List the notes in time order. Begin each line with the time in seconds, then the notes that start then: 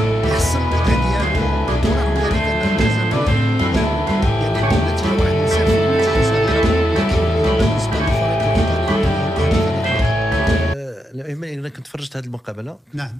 Already playing: A1 A2 F#3 A4
0.23 D2 A2 F#3 G4 B4, snare, ride
0.31 C#4 G4 B4
0.38 E1 E2 B2 B4, kick, snare, ride
0.70 E1 E2 B2 F#4 G#4, snare, ride
0.80 D4 F#4 G#4
0.86 B1 E2 C#3 B4, kick, snare, ride
1.19 D2 E2 C#3 D4 F#4 G#4 C5, snare, ride
1.34 C#2 E2 D3 B4, kick, snare, ride
1.67 B1 E2 D3 D4 F#4 G#4, snare, ride
1.82 C#2 E2 C#3 G#4, kick, snare, ride
2.15 E2 C#3 F#4 G#4, snare, ride
2.23 D4 F#4 G#4
2.30 D2 D3 A3 C5, kick, snare, ride
2.63 G2 D3 A3 F#4 C5, snare, ride
2.72 E4 F#4 C5
2.78 A2 D3 B3 C5, kick, snare, ride
3.11 C3 D3 B3 E4 F#4 B4 D5, snare, ride
3.26 A2 D3 C4 C5, kick, snare, ride
3.59 F#2 D3 C4 E4 F#4 C5, snare, ride
3.74 D2 D3 B3 E4, kick, snare, ride
4.06 G2 D3 B3 F#4 C5, snare, ride
4.15 E4 F#4 C5
4.22 A1 A2 E3 G4, kick, snare, ride
4.55 A1 A2 E3 G4 B4, snare, ride
4.63 C#4 G4 C#5
4.70 E2 A2 F#3 G4, kick, snare, ride
5.03 G2 A2 F#3 C#4 G4 A4 B4, snare, ride
5.18 F#2 A2 G3, kick, snare, ride
5.51 E2 A2 G3 C#4 G4 B4, snare, ride
5.67 F#2 A2 F#3 E4, kick, snare, ride
5.84 C4
5.99 A2 F#3 G4 B4, snare, ride
6.07 C#4 G4 B4
6.15 A1 A2 E3 C4, kick, snare, ride
6.33 G4
6.48 D2 A2 E3 E4 G4 B4, snare, ride
6.55 C#4 G4 B4
6.63 E2 A2 F#3 C4, kick, snare, ride
6.80 E4
6.96 G2 A2 F#3 C#4 G4 A4 B4, snare, ride
7.11 E2 A2 G3 G4, kick, snare, ride
7.30 A4
7.44 C#2 A2 G3 C#4 G4 B4, snare, ride
7.59 A1 A2 F#3 E4, kick, snare, ride
7.92 D2 A2 F#3 E4 G4 B4, snare, ride
8.00 C#4 G4 C#5
8.07 A1 A2 E3 G4, kick, snare, ride
8.40 A1 A2 E3 G4 B4, snare, ride
8.48 C#4 G4 C#5
8.54 E2 A2 F#3 G4, kick, snare, ride
8.87 G2 A2 F#3 C#4 G4 A4 B4, snare, ride
9.03 F#2 A2 G3 G4, kick, snare, ride
9.35 E2 A2 G3 C#4 G4 A4 B4, snare, ride
9.51 F#2 A2 F#3 A4, kick, snare, ride
9.83 A2 F#3 G4 B4 C5, snare, ride
9.91 C#4 G4 B4
9.98 A1 A2 E3 C#5, kick, snare, ride
10.31 D2 A2 E3 G4 B4, snare, ride
10.39 C#4 G4 B4
10.47 E2 A2 F#3, kick, snare, ride